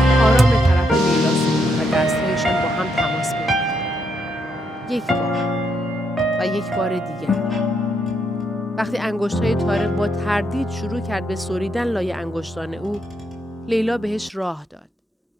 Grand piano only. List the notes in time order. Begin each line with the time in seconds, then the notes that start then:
Already playing: C4
0.90 D#3 G3 A#3 A#4
1.93 D#5
2.45 F5
2.98 F5
3.48 G5
5.09 A#2 F3 C#4 F5
6.17 D#5
6.72 F5
7.28 A#2 G#3 D4
9.32 F2
9.41 C3
9.50 C4
9.59 F4
9.68 G#4
9.77 F5